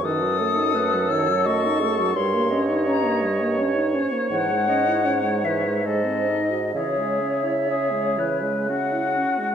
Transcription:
0.03 2.15 F#2 medium
0.03 0.23 D#3 medium
0.03 2.11 A4 medium
0.03 0.40 B4 medium
0.03 1.12 D#6 medium
0.21 0.42 F#3 soft
0.39 0.58 A3 soft
0.39 0.76 A4 medium
0.56 0.76 D#4 soft
0.74 0.96 A3 soft
0.74 1.11 B4 medium
0.94 1.13 F#3 soft
1.10 1.30 D#3 medium
1.10 1.47 C#5 medium
1.10 1.48 E6 medium
1.29 1.48 F#3 medium
1.46 1.67 A3 medium
1.46 1.81 D#5 medium
1.46 2.18 C#6 medium
1.65 1.84 D#4 soft
1.80 2.01 A3 soft
1.80 2.16 G#4 medium
1.99 2.16 F#3 soft
2.15 4.00 G2 medium
2.15 2.37 G3 medium
2.15 2.50 A#4 medium
2.15 5.82 C#5 medium
2.15 2.62 C6 medium
2.35 2.54 A#3 soft
2.50 2.71 C#4 soft
2.50 3.59 D#5 medium
2.70 2.88 D#4 soft
2.87 3.06 C#4 medium
2.87 3.19 A#5 medium
3.05 3.23 A#3 soft
3.22 3.42 G3 medium
3.41 3.60 A#3 soft
3.58 3.77 C#4 medium
3.58 3.96 C#5 medium
3.75 3.96 D#4 soft
3.95 4.14 C#4 medium
3.95 4.31 C5 medium
4.13 4.31 A#3 soft
4.31 6.71 G#2 medium
4.31 4.52 E3 medium
4.31 4.67 C#5 medium
4.31 5.46 F#5 medium
4.51 4.70 G#3 soft
4.68 4.89 C#4 soft
4.68 5.07 D#5 medium
4.87 5.07 E4 soft
5.05 5.25 C#4 soft
5.05 5.47 C#5 medium
5.24 5.46 G#3 soft
5.44 5.66 E3 soft
5.44 5.88 B4 soft
5.44 5.87 E5 medium
5.64 5.84 G#3 soft
5.85 6.07 G#3 soft
5.85 6.41 A4 soft
5.85 6.31 C5 soft
5.85 6.75 D#5 medium
6.06 6.29 C4 soft
6.27 6.52 D#4 soft
6.27 6.62 D#5 soft
6.50 6.74 F#4 soft
6.74 9.20 C#3 soft
6.74 7.00 E3 soft
6.74 7.57 G#4 soft
6.74 8.40 C#5 medium
6.74 9.14 E5 medium
6.98 7.22 G#3 soft
7.21 7.46 C#4 soft
7.44 7.70 E4 soft
7.69 7.93 C#4 soft
7.69 8.20 G#4 soft
7.92 8.20 G#3 soft
8.18 8.44 E3 soft
8.18 8.69 B4 medium
8.43 8.71 G#3 soft
8.69 8.95 C#4 soft
8.69 9.54 F#4 medium
8.69 9.54 F#5 medium
8.93 9.18 E4 soft
9.16 9.40 C#4 soft
9.39 9.54 G#3 soft

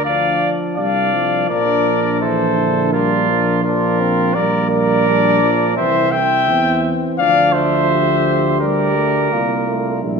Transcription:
0.00 0.50 D2 medium
0.04 0.80 F3 medium
0.04 1.46 D4 medium
0.04 0.51 D5 medium
0.04 0.51 F5 medium
0.76 1.46 C2 medium
0.76 1.15 G3 medium
0.76 1.46 D5 medium
0.76 1.45 F5 medium
1.14 2.22 F3 medium
1.49 4.31 A#1 medium
1.49 2.24 D4 medium
1.49 2.20 A#4 medium
1.49 2.19 D5 loud
2.20 2.59 E3 medium
2.20 2.95 E4 medium
2.20 2.92 A4 medium
2.20 2.94 C5 medium
2.58 2.95 D3 medium
2.93 3.31 G3 medium
2.93 3.64 D4 medium
2.93 3.63 F4 medium
2.93 3.63 A#4 medium
3.29 3.65 F3 medium
3.64 4.37 F3 medium
3.64 4.02 D4 medium
3.64 4.36 F4 medium
3.64 4.36 A#4 medium
4.00 4.36 C4 medium
4.34 5.75 A#1 medium
4.34 5.07 G3 medium
4.34 5.09 A#3 medium
4.34 4.69 A#4 medium
4.34 4.69 D5 loud
4.70 5.75 A#4 medium
4.70 5.75 D5 loud
5.07 5.42 G3 medium
5.07 5.79 D4 medium
5.42 5.77 F3 medium
5.76 6.51 C2 medium
5.76 6.23 E3 medium
5.76 6.24 C4 medium
5.76 6.12 C5 medium
5.76 6.13 E5 medium
6.12 6.90 E5 medium
6.12 6.91 G5 loud
6.49 6.95 E2 medium
6.49 7.21 E3 medium
6.49 7.22 C4 medium
7.18 9.28 D2 medium
7.18 8.63 F3 medium
7.18 7.90 D4 medium
7.18 7.54 D5 medium
7.18 7.52 F5 loud
7.53 8.60 C5 medium
7.53 8.59 E5 medium
7.91 9.34 G4 medium
8.60 8.97 G3 medium
8.60 10.00 A#4 medium
8.60 10.00 D5 medium
8.96 9.34 A3 medium
9.32 10.05 C2 medium
9.32 9.69 A#3 medium
9.32 10.03 F4 medium
9.68 10.06 A3 medium
10.03 10.19 A#1 medium
10.03 10.19 G3 medium
10.03 10.19 E4 medium

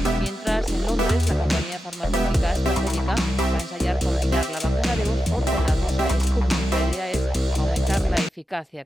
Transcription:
0.00 0.24 E1 loud
0.05 0.17 B3 medium
0.05 0.17 G4 medium
0.05 0.17 E5 loud
0.05 closed hi-hat medium
0.26 closed hi-hat medium
0.26 crash soft
0.47 0.66 E1 loud
0.47 open hi-hat medium
0.68 1.08 E1 medium
0.68 closed hi-hat medium
0.68 crash medium
0.89 closed hi-hat medium
0.99 1.11 B3 medium
0.99 1.11 G4 medium
0.99 1.11 E5 loud
1.09 1.29 E2 loud
1.09 closed hi-hat medium
1.09 crash soft
1.20 closed hi-hat soft
1.23 closed hi-hat medium
1.27 1.60 D2 loud
1.27 closed hi-hat medium
1.51 snare loud
1.51 closed hi-hat medium
1.51 crash medium
1.72 closed hi-hat medium
1.93 closed hi-hat medium
1.93 crash soft
2.03 2.33 E1 loud
2.13 2.26 B3 loud
2.13 2.26 G4 medium
2.13 2.26 E5 loud
2.13 open hi-hat medium
2.34 2.74 C2 loud
2.34 kick loud
2.34 closed hi-hat medium
2.34 crash medium
2.55 closed hi-hat soft
2.66 2.78 C4 medium
2.66 2.78 G4 medium
2.66 2.78 E5 medium
2.76 3.16 C2 loud
2.76 closed hi-hat medium
2.76 crash soft
2.87 closed hi-hat soft
2.90 closed hi-hat medium
2.93 closed hi-hat medium
3.18 3.58 C2 loud
3.18 snare loud
3.18 closed hi-hat medium
3.18 crash medium
3.39 3.51 C4 medium
3.39 3.51 G4 medium
3.39 3.51 E5 medium
3.39 closed hi-hat medium
3.59 closed hi-hat medium
3.59 crash soft
3.80 3.99 C2 loud
3.80 open hi-hat medium
4.01 4.41 C2 loud
4.01 closed hi-hat medium
4.01 crash medium
4.22 closed hi-hat medium
4.32 4.44 C4 medium
4.32 4.44 G4 medium
4.32 4.44 E5 medium
4.43 closed hi-hat medium
4.43 crash soft
4.53 closed hi-hat soft
4.57 closed hi-hat medium
4.60 4.93 C2 loud
4.60 closed hi-hat medium
4.84 snare loud
4.84 closed hi-hat medium
4.84 crash medium
4.95 5.04 C2 loud
5.05 5.24 C2 loud
5.05 closed hi-hat medium
5.26 5.35 E2 loud
5.26 closed hi-hat medium
5.26 crash soft
5.37 5.56 C2 loud
5.47 5.59 C4 loud
5.47 5.59 G4 loud
5.47 5.59 E5 loud
5.47 open hi-hat medium
5.57 5.66 C2 loud
5.68 6.08 C2 loud
5.68 kick loud
5.68 closed hi-hat medium
5.68 crash medium
5.89 closed hi-hat medium
5.99 6.11 C4 medium
5.99 6.11 G4 medium
5.99 6.11 E5 medium
6.09 6.49 C2 medium
6.09 closed hi-hat medium
6.09 crash soft
6.20 closed hi-hat soft
6.23 closed hi-hat medium
6.27 closed hi-hat medium
6.51 6.91 C2 loud
6.51 snare loud
6.51 closed hi-hat medium
6.51 crash medium
6.72 6.84 C4 medium
6.72 6.84 G4 medium
6.72 6.84 E5 loud
6.72 closed hi-hat medium
6.93 closed hi-hat medium
6.93 crash soft
7.14 7.33 C2 loud
7.14 open hi-hat medium
7.34 7.74 C2 loud
7.34 closed hi-hat medium
7.34 crash medium
7.55 closed hi-hat medium
7.76 8.16 C2 loud
7.76 closed hi-hat medium
7.76 crash soft
7.87 closed hi-hat soft
7.90 closed hi-hat medium
7.93 kick medium
7.93 closed hi-hat medium
7.93 open hi-hat medium
8.18 snare loud
8.18 closed hi-hat medium
8.18 crash medium

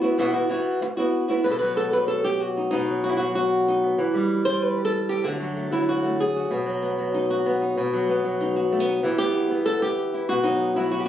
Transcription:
0.02 0.18 B3 soft
0.02 0.18 E4 soft
0.02 0.17 F#4 medium
0.18 0.33 B2 medium
0.18 0.34 E3 medium
0.18 0.34 B3 medium
0.18 0.33 E4 medium
0.18 0.32 F#4 medium
0.33 0.49 B3 soft
0.33 0.50 E4 soft
0.33 0.49 F#4 medium
0.49 0.81 E3 medium
0.49 0.81 B3 medium
0.49 0.82 E4 medium
0.49 0.82 F#4 medium
0.82 muted nylon-string guitar stroke medium
0.97 1.29 B3 soft
0.97 1.28 E4 soft
0.97 1.27 F#4 medium
1.28 1.45 B3 soft
1.28 1.45 E4 medium
1.28 1.44 F#4 medium
1.44 2.71 B2 medium
1.44 1.51 B4 loud
1.51 1.58 A4 medium
1.59 1.92 F#3 medium
1.59 1.76 B4 loud
1.77 1.93 A4 medium
1.93 2.70 F#3 medium
1.93 2.07 B4 medium
2.08 2.24 A4 loud
2.24 2.40 G4 medium
2.40 3.03 F#4 medium
2.57 2.70 D#4 soft
2.71 3.98 B2 medium
2.71 3.09 D#4 medium
2.88 3.18 F#3 medium
3.04 3.16 F#4 medium
3.09 3.17 E4 medium
3.17 3.96 F#3 medium
3.17 3.34 F#4 medium
3.35 3.98 F#4 medium
3.68 3.99 D#4 medium
3.83 3.97 B3 soft
3.98 5.23 E3 medium
4.14 4.45 G3 medium
4.45 5.23 G3 medium
4.45 4.62 C5 loud
4.62 4.84 B4 loud
4.77 5.08 G4 soft
4.85 5.24 A4 medium
5.09 5.25 G4 medium
5.24 6.49 D3 medium
5.24 5.40 F#3 soft
5.24 5.55 A3 soft
5.24 5.87 F#4 medium
5.40 5.71 F#3 medium
5.56 6.03 A3 soft
5.71 6.66 F#3 medium
5.71 6.20 E4 medium
5.89 6.20 F#4 medium
6.04 6.51 A3 soft
6.20 6.51 G#4 medium
6.36 7.14 F#4 soft
6.51 7.76 B2 medium
6.66 6.98 F#3 medium
6.83 7.46 B3 medium
6.98 7.75 F#3 medium
7.14 7.61 D#4 medium
7.30 8.55 F#4 medium
7.46 8.09 B3 medium
7.62 7.76 D#4 medium
7.78 9.04 B2 medium
7.93 8.23 F#3 medium
8.09 8.72 B3 medium
8.24 9.02 F#3 medium
8.41 8.87 D#4 medium
8.56 9.04 F#4 medium
8.72 8.80 A3 medium
8.80 9.03 B3 medium
8.88 9.02 D#4 medium
9.03 10.30 E3 medium
9.03 9.19 B3 medium
9.03 9.34 E4 medium
9.03 9.17 G4 soft
9.18 9.50 B3 medium
9.18 9.65 G4 loud
9.35 10.13 E4 soft
9.51 11.08 B3 medium
9.66 9.82 A4 loud
9.82 10.29 G4 loud
10.14 10.28 E4 soft
10.29 11.08 B2 medium
10.29 10.77 F#4 medium
10.44 10.76 F#3 medium
10.44 10.76 D#4 loud
10.76 11.08 F#3 medium
10.76 10.92 E4 medium
10.91 11.04 F#4 medium
11.00 11.07 G4 medium

